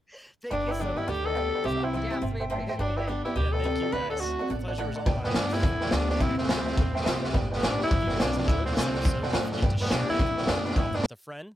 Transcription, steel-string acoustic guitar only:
0.51 1.06 G2 medium
0.80 0.97 D3 medium
0.80 0.97 G3 medium
0.80 0.97 B3 medium
0.80 0.95 G4 medium
0.96 1.08 B3 soft
0.96 1.07 G4 medium
1.08 1.34 D3 medium
1.35 1.63 D3 medium
1.35 1.64 G3 medium
1.35 1.64 B3 medium
1.35 1.64 G4 medium
1.64 2.19 C3 medium
1.93 2.10 E3 medium
1.93 2.11 G3 medium
1.93 2.11 C4 medium
1.93 2.09 E4 medium
2.10 2.22 C4 soft
2.10 2.21 E4 medium
2.22 2.49 B2 medium
2.50 2.78 A2 medium
2.79 3.34 G2 medium
3.08 3.25 D3 medium
3.08 3.25 G3 medium
3.08 3.25 B3 medium
3.08 3.24 G4 medium
3.25 3.36 B3 medium
3.25 3.36 G4 medium
3.36 3.63 B2 medium
3.64 3.92 C3 medium
3.92 4.21 D3 medium
4.22 4.39 D3 medium
4.22 4.39 A3 medium
4.22 4.39 C4 medium
4.22 4.38 F#4 medium
4.39 4.50 C4 soft
4.39 4.50 F#4 medium
4.50 4.77 B2 medium
4.78 5.06 A2 medium
5.06 5.62 G2 medium
5.35 5.52 D3 medium
5.35 5.53 G3 loud
5.35 5.53 B3 loud
5.35 5.53 G4 medium
5.54 5.64 B3 soft
5.54 5.64 G4 medium
5.64 5.92 D3 medium
5.93 6.10 D3 medium
5.93 6.10 G3 medium
5.93 6.10 B3 loud
5.93 6.09 G4 loud
6.10 6.21 B3 medium
6.10 6.21 G4 medium
6.21 6.76 C3 medium
6.50 6.67 E3 medium
6.50 6.67 G3 medium
6.50 6.67 C4 medium
6.50 6.66 E4 loud
6.67 6.78 C4 soft
6.67 6.77 E4 medium
6.78 7.33 G2 medium
7.06 7.34 E3 medium
7.06 7.34 G3 medium
7.06 7.34 C4 medium
7.06 7.34 E4 medium
7.34 7.89 G2 medium
7.62 7.80 D3 medium
7.62 7.80 G3 medium
7.62 7.81 B3 medium
7.62 7.79 G4 loud
7.80 7.92 B3 medium
7.80 7.91 G4 medium
7.91 8.19 B2 medium
8.20 8.48 C3 medium
8.49 8.75 D3 medium
8.76 8.94 D3 medium
8.76 8.94 A3 medium
8.76 8.94 C4 medium
8.76 8.93 F#4 medium
8.94 9.06 C4 soft
8.94 9.05 F#4 medium
9.05 9.33 B2 medium
9.34 9.62 A2 medium
9.64 10.18 G2 medium
9.91 10.08 D3 medium
9.91 10.09 G3 medium
9.91 10.09 B3 medium
9.91 10.08 G4 medium
10.10 10.20 B3 medium
10.10 10.20 G4 medium
10.20 10.48 D3 medium
10.49 10.66 D3 medium
10.49 10.66 G3 medium
10.49 10.66 B3 loud
10.49 10.66 G4 medium
10.67 10.78 B3 soft
10.67 10.77 G4 medium
10.77 11.06 G2 medium

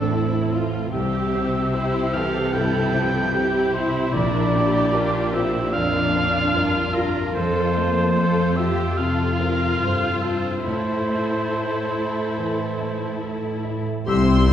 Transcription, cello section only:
0.00 0.89 A2 soft
0.93 4.11 C3 medium
4.16 6.52 A#2 medium
6.56 7.36 G2 soft
7.36 9.77 F2 medium
9.82 10.66 G2 soft
10.66 13.83 A2 soft
14.07 14.52 C3 medium

